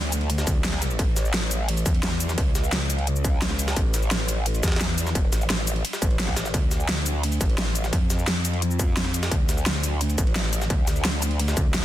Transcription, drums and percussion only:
0.12 closed hi-hat, ride, cabasa
0.21 ride
0.30 closed hi-hat, ride
0.38 snare, cabasa
0.47 kick, closed hi-hat, ride, cabasa
0.64 snare, closed hi-hat, open hi-hat
0.73 snare
0.82 snare, closed hi-hat, ride, cabasa
0.91 cabasa
0.99 kick, closed hi-hat, ride
1.16 snare, closed hi-hat, ride, cabasa
1.25 cabasa
1.34 snare, closed hi-hat, ride
1.42 snare
1.51 closed hi-hat, ride, cabasa
1.69 closed hi-hat, ride
1.77 ride, cabasa
1.86 kick, closed hi-hat, ride, cabasa
1.94 ride
2.03 snare, closed hi-hat, ride
2.12 snare
2.20 closed hi-hat, ride, cabasa
2.29 snare, cabasa
2.38 kick, closed hi-hat, ride
2.55 snare, closed hi-hat, ride, cabasa
2.64 cabasa
2.72 snare, closed hi-hat, ride
2.90 closed hi-hat, ride, cabasa
2.99 ride
3.07 closed hi-hat
3.16 cabasa
3.24 kick, closed hi-hat, ride, cabasa
3.42 snare, closed hi-hat, ride
3.51 snare
3.59 closed hi-hat, ride, cabasa
3.68 snare, ride, cabasa
3.76 kick, closed hi-hat, ride
3.94 snare, closed hi-hat, ride, cabasa
4.02 cabasa
4.11 snare, closed hi-hat, ride
4.20 snare
4.29 closed hi-hat, ride, cabasa
4.46 closed hi-hat, ride
4.55 ride, cabasa
4.63 kick, snare, closed hi-hat, ride, cabasa
4.68 snare, ride
4.72 snare, ride
4.76 snare, ride
4.81 snare, closed hi-hat
4.89 snare
4.98 closed hi-hat, ride, cabasa
5.07 snare, cabasa
5.15 kick, closed hi-hat, ride
5.33 snare, closed hi-hat, ride, cabasa
5.41 cabasa
5.50 snare, closed hi-hat, ride
5.67 closed hi-hat, ride, cabasa
5.76 ride
5.85 closed hi-hat, ride
5.93 snare, cabasa
6.02 kick, closed hi-hat, ride, cabasa
6.11 ride
6.19 snare, closed hi-hat, ride
6.28 kick, snare, ride
6.37 snare, closed hi-hat, ride, cabasa
6.45 snare, cabasa
6.54 kick, closed hi-hat, ride
6.71 snare, closed hi-hat, ride, cabasa
6.80 cabasa
6.89 snare, closed hi-hat, ride
6.97 snare
7.06 closed hi-hat, ride, cabasa
7.23 closed hi-hat, ride
7.32 ride, cabasa
7.41 kick, closed hi-hat, ride, cabasa
7.49 ride
7.58 snare, closed hi-hat, ride
7.67 snare
7.75 closed hi-hat, ride, cabasa
7.84 snare, cabasa
7.93 kick, closed hi-hat, ride
8.10 snare, closed hi-hat, ride, cabasa
8.19 cabasa
8.27 snare, closed hi-hat, ride
8.45 closed hi-hat, ride, cabasa
8.54 ride
8.62 closed hi-hat
8.71 cabasa
8.79 kick, closed hi-hat, ride, cabasa
8.97 snare, closed hi-hat, ride
9.06 snare
9.14 closed hi-hat, ride, cabasa
9.23 snare, ride, cabasa
9.31 kick, closed hi-hat, ride
9.49 snare, closed hi-hat, ride, cabasa
9.58 cabasa
9.66 snare, closed hi-hat, ride
9.75 snare
9.84 closed hi-hat, ride, cabasa
10.01 closed hi-hat, ride
10.10 ride, cabasa
10.18 kick, closed hi-hat, ride, cabasa
10.27 ride
10.36 snare, closed hi-hat, ride
10.44 snare
10.53 closed hi-hat, ride, cabasa
10.61 snare, cabasa
10.70 kick, closed hi-hat, ride
10.87 snare, closed hi-hat, ride, cabasa
10.96 cabasa
11.05 snare, closed hi-hat, ride
11.22 closed hi-hat, ride, cabasa
11.31 ride
11.39 closed hi-hat, ride
11.48 snare, cabasa
11.57 kick, closed hi-hat, ride, cabasa
11.74 snare, closed hi-hat, open hi-hat

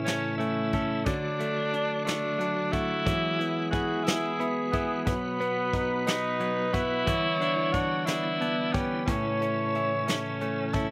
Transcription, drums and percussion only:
0.06 snare, closed hi-hat
0.40 closed hi-hat
0.73 kick, closed hi-hat
1.06 kick, closed hi-hat
1.40 closed hi-hat
1.74 closed hi-hat
2.07 snare, closed hi-hat
2.40 closed hi-hat
2.73 kick, closed hi-hat
3.07 kick, closed hi-hat
3.41 closed hi-hat
3.73 kick, closed hi-hat
4.06 snare, closed hi-hat
4.40 closed hi-hat
4.73 kick, closed hi-hat
5.07 kick, closed hi-hat
5.41 closed hi-hat
5.73 kick, closed hi-hat
6.07 snare, closed hi-hat
6.40 closed hi-hat
6.73 kick, closed hi-hat
7.07 kick, closed hi-hat
7.41 closed hi-hat
7.74 kick, closed hi-hat
8.07 snare, closed hi-hat
8.41 closed hi-hat
8.74 kick, closed hi-hat
9.08 kick, closed hi-hat
9.42 closed hi-hat
9.75 closed hi-hat
10.08 snare, closed hi-hat
10.41 closed hi-hat
10.73 kick, closed hi-hat

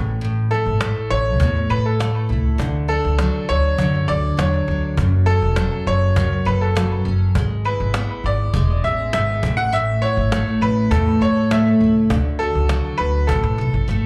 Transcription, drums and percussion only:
0.81 cajon slap
1.40 cajon bass
2.00 cajon slap
2.59 cajon bass
3.19 cajon slap
3.79 cajon bass
4.39 cajon slap
4.97 cajon bass
5.56 cajon slap
6.16 cajon bass
6.77 cajon slap
7.35 cajon bass
7.94 cajon slap
8.54 cajon bass
9.13 cajon slap
9.43 cajon bass
10.32 cajon slap
10.91 cajon bass
11.51 cajon slap
12.10 cajon bass
12.69 cajon slap
13.29 cajon bass
13.89 cajon slap

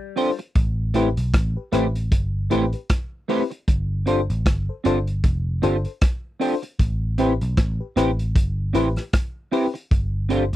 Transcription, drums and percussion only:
0.17 open hi-hat
0.39 closed hi-hat
0.55 kick, closed hi-hat
0.94 closed hi-hat
1.17 closed hi-hat
1.34 kick, cross-stick, closed hi-hat
1.73 cross-stick, closed hi-hat
1.96 closed hi-hat
2.12 kick, closed hi-hat
2.51 closed hi-hat
2.73 closed hi-hat
2.90 kick, cross-stick, closed hi-hat
3.29 open hi-hat
3.51 closed hi-hat
3.68 kick, closed hi-hat
4.07 closed hi-hat
4.30 closed hi-hat
4.46 kick, cross-stick, closed hi-hat
4.85 closed hi-hat
5.07 closed hi-hat
5.24 kick, closed hi-hat
5.63 closed hi-hat
5.85 closed hi-hat
6.01 kick, cross-stick, closed hi-hat
6.41 open hi-hat
6.63 closed hi-hat
6.79 kick, closed hi-hat
7.18 closed hi-hat
7.41 closed hi-hat
7.57 kick, cross-stick, closed hi-hat
7.97 cross-stick, closed hi-hat
8.19 closed hi-hat
8.36 kick, closed hi-hat
8.75 closed hi-hat
8.96 cross-stick, closed hi-hat
9.13 kick, cross-stick, closed hi-hat
9.53 open hi-hat
9.75 closed hi-hat
9.91 kick, closed hi-hat
10.30 closed hi-hat

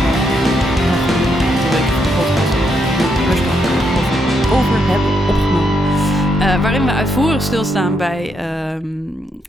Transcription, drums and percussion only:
0.13 open hi-hat
0.30 open hi-hat
0.45 snare, open hi-hat
0.61 kick, open hi-hat
0.77 kick, open hi-hat
0.93 open hi-hat
1.09 snare, open hi-hat
1.24 kick, open hi-hat
1.40 kick, open hi-hat
1.57 open hi-hat
1.72 snare, open hi-hat
1.89 kick, open hi-hat
2.05 kick, open hi-hat
2.21 open hi-hat
2.37 snare, open hi-hat
2.52 kick, open hi-hat
2.68 open hi-hat
2.84 open hi-hat
3.00 snare, open hi-hat
3.16 kick, open hi-hat
3.32 kick, open hi-hat
3.49 open hi-hat
3.64 snare, open hi-hat
3.80 kick, open hi-hat
3.96 kick, snare
4.11 snare
4.28 snare
4.44 kick, crash

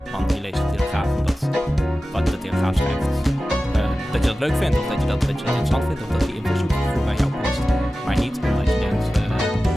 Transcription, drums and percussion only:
0.05 open hi-hat
0.19 closed hi-hat
0.30 kick, snare, clap, closed hi-hat
0.55 open hi-hat
0.68 closed hi-hat
0.78 kick, closed hi-hat
1.04 open hi-hat
1.18 closed hi-hat
1.29 kick, snare, clap, closed hi-hat
1.53 open hi-hat
1.67 closed hi-hat
1.78 kick, closed hi-hat
2.02 open hi-hat
2.16 closed hi-hat
2.27 kick, snare, clap, closed hi-hat
2.52 open hi-hat
2.65 closed hi-hat
2.75 kick, closed hi-hat
3.01 open hi-hat
3.15 closed hi-hat
3.25 kick, snare, clap, closed hi-hat
3.50 open hi-hat
3.64 closed hi-hat
3.75 kick, closed hi-hat
3.99 open hi-hat
4.13 closed hi-hat
4.23 kick, snare, clap, closed hi-hat
4.49 open hi-hat
4.62 closed hi-hat
4.72 kick, closed hi-hat
4.97 open hi-hat
5.12 closed hi-hat
5.22 kick, snare, clap, closed hi-hat
5.47 open hi-hat
5.61 closed hi-hat
5.71 kick, closed hi-hat
5.96 open hi-hat
6.10 closed hi-hat
6.20 kick, snare, clap, closed hi-hat
6.46 open hi-hat
6.60 closed hi-hat
6.69 kick, closed hi-hat
6.95 open hi-hat
7.09 closed hi-hat
7.18 kick, snare, clap, closed hi-hat
7.20 clap
7.44 open hi-hat
7.58 closed hi-hat
7.68 kick, closed hi-hat
7.93 open hi-hat
8.07 closed hi-hat
8.17 kick, snare, clap, closed hi-hat
8.18 clap
8.42 open hi-hat
8.56 closed hi-hat
8.67 kick, snare
8.91 high tom
9.15 kick, clap, mid tom
9.29 mid tom
9.40 floor tom
9.54 floor tom
9.64 kick, crash

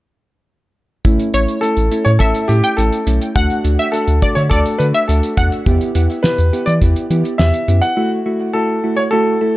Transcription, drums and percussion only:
1.05 kick, closed hi-hat
1.19 closed hi-hat
1.34 closed hi-hat
1.48 closed hi-hat
1.63 closed hi-hat
1.77 closed hi-hat
1.92 closed hi-hat
2.06 closed hi-hat
2.20 kick, closed hi-hat
2.35 closed hi-hat
2.49 closed hi-hat
2.64 closed hi-hat
2.78 closed hi-hat
2.92 closed hi-hat
3.07 closed hi-hat
3.21 closed hi-hat
3.36 kick, closed hi-hat
3.50 closed hi-hat
3.64 closed hi-hat
3.79 closed hi-hat
3.94 closed hi-hat
4.08 closed hi-hat
4.22 kick, closed hi-hat
4.37 closed hi-hat
4.51 kick, closed hi-hat
4.66 closed hi-hat
4.80 closed hi-hat
4.94 closed hi-hat
5.09 closed hi-hat
5.23 closed hi-hat
5.37 kick, closed hi-hat
5.52 closed hi-hat
5.66 kick, closed hi-hat
5.81 closed hi-hat
5.95 closed hi-hat
6.10 closed hi-hat
6.24 snare
6.38 closed hi-hat
6.53 closed hi-hat
6.67 closed hi-hat
6.82 kick, closed hi-hat
6.96 closed hi-hat
7.11 closed hi-hat
7.25 closed hi-hat
7.39 snare
7.54 closed hi-hat
7.68 closed hi-hat
7.83 closed hi-hat

